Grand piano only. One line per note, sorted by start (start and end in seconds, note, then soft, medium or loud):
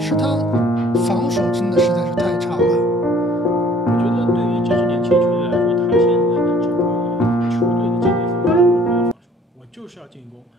0.00 0.55 D#3 soft
0.00 0.49 G#3 soft
0.00 0.55 C4 soft
0.11 0.52 G#2 medium
0.53 3.82 A#2 medium
0.95 1.76 F3 soft
1.36 2.18 F4 medium
1.78 2.59 F3 soft
2.20 3.82 F4 medium
2.61 3.44 F3 soft
3.03 4.65 D4 medium
3.45 4.27 F3 soft
3.86 7.16 A#2 medium
4.28 5.10 F3 soft
4.70 5.51 F4 medium
5.11 5.94 F3 soft
5.53 7.16 F4 medium
5.96 6.77 F3 soft
6.36 7.17 D4 medium
6.79 7.19 F3 soft
7.20 9.11 A#2 medium
7.62 8.43 F3 soft
8.02 8.85 A#3 medium
8.44 9.11 F3 medium
8.86 9.11 A#3 medium